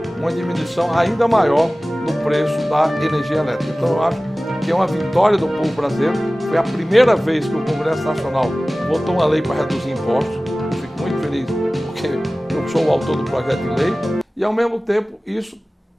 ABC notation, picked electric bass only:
X:1
M:4/4
L:1/16
Q:1/4=118
K:Fmix
V:1 name="Picked electric bass" clef=bass
B,,, B,,, z B,,, B,,, z B,,, B,,, B,,, z B,,, z A,,, z B,,, z | D,, D,, z D,, D,, z D,, D,, D,, z D,, z D,, z B,,, z | C,, C,, z C,, C,, z C,, C,, C,, z C,, z B,,, z C,, z | C,, C,, z C,, C,, z C,, C,, C,, z C,, z C,, z G,,, z |
F,,, z F,, z2 F,,, F,,, z F,,, z F,,, F,,, F,,, z G,,, z | F,,, F,,, z F,,, F,,, z F,,, z F,,, z F,,, z F,,, z G,,, z | F,,, z F,, z2 F,,, F,,, z F,,, z F,,, F,,, F,,, z G,,, z |]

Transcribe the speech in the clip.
uma diminuição ainda maior no preço da energia elétrica. Então, uhum. eu acho que é uma vitória do povo brasileiro. Foi a primeira vez que o Congresso Nacional votou uma lei para reduzir impostos. Eu fico muito feliz porque eu sou o autor do projeto de lei. E, ao mesmo tempo, isso,